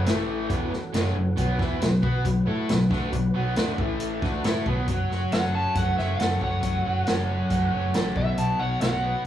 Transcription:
0.06 A1 A2 E3 A3 E4 A4 E5, snare, closed hi-hat
0.49 E1 E2 B2 E3 C#4 F#4 A4 F#5, kick, closed hi-hat
0.71 muted overdriven electric guitar stroke, muted distorted electric guitar stroke, muted fingered electric bass stroke, snare
0.93 F#1 F#2 C#3 F#3, snare, closed hi-hat
1.16 F#1 F#2 C#3
1.37 B1 B2 F#3 B3 F#4 B4 F#5, kick, closed hi-hat
1.59 E2 E3 B3 E4, kick, snare
1.81 B1 B2 F#3, snare, closed hi-hat
2.02 B2 B3 F#4 B4, kick
2.25 B1 B2 F#3, kick, closed hi-hat
2.46 A2 A3 E4 A4
2.68 B1 B2 F#3, snare, closed hi-hat
2.90 D2 D3 A3 D4, kick, snare
3.12 B1 B2 F#3, kick, closed hi-hat
3.34 B1 B2 F#3 B3
3.56 D2 D3 A3 D4, snare, closed hi-hat
3.78 A1 A2 E3 A3 E4 A4 E5, kick
4.00 closed hi-hat
4.21 D2 D3 A3 D4 F#4 B4 F#5, kick, snare
4.43 A2 A3 E4 A4, snare, closed hi-hat
4.66 B1 B2 F#3 B3, kick
4.88 F#1 F#3, kick, closed hi-hat
5.10 F#4 C#5, snare
5.31 F#1 C#4 A4 F#5, snare, closed hi-hat
5.53 F#3 C#4 A5
5.75 F#1 A3 F#4 F#5, kick, closed hi-hat
5.97 F#1 C#4 C#5 E5, snare
6.18 F#1 A3 A4 F#5, snare, closed hi-hat
6.41 F#1 F#3 C#5 F#5, kick
6.63 F#1 F#3, kick, closed hi-hat
6.85 F#1 F#4 C#5
7.07 F#1 C#4 A4, snare, closed hi-hat
7.28 F#3 C#4
7.50 F#1 A3 F#4, kick, closed hi-hat
7.71 F#1 C#4 C#5
7.94 A1 A3 A4, snare, closed hi-hat
8.16 B1 B2 E5, kick
8.37 B1 B2 A5, closed hi-hat
8.59 B1 C#5 F#5
8.80 B1 F#4 F#5, snare, closed hi-hat
9.03 B3

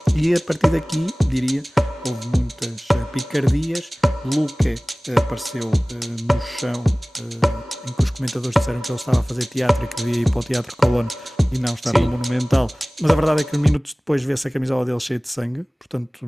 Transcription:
0.07 kick, shaker
0.23 shaker
0.36 closed hi-hat, shaker
0.52 shaker
0.64 kick, snare, shaker
0.92 closed hi-hat, shaker
1.08 shaker
1.20 kick, shaker
1.36 shaker
1.48 closed hi-hat, shaker
1.64 shaker
1.77 kick, snare, shaker
2.05 closed hi-hat, shaker
2.22 shaker
2.34 kick, shaker
2.50 shaker
2.62 closed hi-hat, shaker
2.78 shaker
2.90 kick, snare, shaker
3.19 closed hi-hat, shaker
3.34 shaker
3.47 kick, shaker
3.63 shaker
3.75 closed hi-hat, shaker
3.92 shaker
4.03 kick, snare, shaker
4.32 closed hi-hat, shaker
4.48 shaker
4.60 kick, shaker
4.76 shaker
4.89 closed hi-hat, shaker
5.05 shaker
5.17 kick, snare, shaker
5.45 closed hi-hat, shaker
5.62 shaker
5.73 kick, shaker
5.89 shaker
6.02 closed hi-hat, shaker
6.18 shaker
6.29 kick, snare, shaker
6.58 closed hi-hat, shaker
6.74 shaker
6.86 kick, shaker
7.02 shaker
7.15 closed hi-hat, shaker
7.31 shaker
7.42 kick, snare, shaker
7.71 closed hi-hat, shaker
7.87 shaker
7.99 kick, shaker
8.16 shaker
8.28 closed hi-hat, shaker
8.44 shaker
8.56 kick, snare, shaker
8.84 closed hi-hat, shaker
9.00 shaker
9.12 kick, shaker
9.29 shaker
9.41 closed hi-hat, shaker
9.57 shaker
9.69 kick, snare, shaker
9.97 closed hi-hat, shaker
10.13 shaker
10.26 kick, shaker
10.41 shaker
10.54 closed hi-hat, shaker
10.70 shaker
10.82 kick, snare, shaker
11.10 closed hi-hat, shaker
11.26 shaker
11.39 kick, shaker
11.55 shaker
11.67 closed hi-hat, shaker
11.83 shaker
11.95 kick, snare, shaker
12.24 closed hi-hat, shaker
12.40 shaker
12.52 kick, shaker
12.69 shaker
12.81 closed hi-hat, shaker
12.97 shaker
13.09 kick, snare, shaker
13.26 shaker
13.38 closed hi-hat, shaker
13.54 shaker
13.66 kick, shaker

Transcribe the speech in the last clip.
E a partir daqui, diria, houve muitas uh, picardias. Luca uh, apareceu uh, no chão, em que os comentadores disseram que ele estava a fazer teatro e que devia ir para o Teatro Colón e não estar Sim. no Monumental. Mas a verdade é que minutos depois vê-se a camisola dele cheia de sangue, portanto,